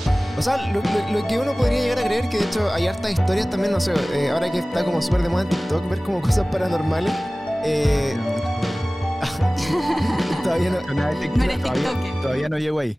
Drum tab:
CC |x---------------|----------------|----------------|----------------|
SD |----o-------o---|----o-------o---|----o-------o---|----o-------o---|
FT |o--o-------o-oo-|o--o-------o-oo-|o--o-------o-oo-|o--o--o-o--o-oo-|
BD |o-------o-------|----------o-----|o-------o-------|----------o-----|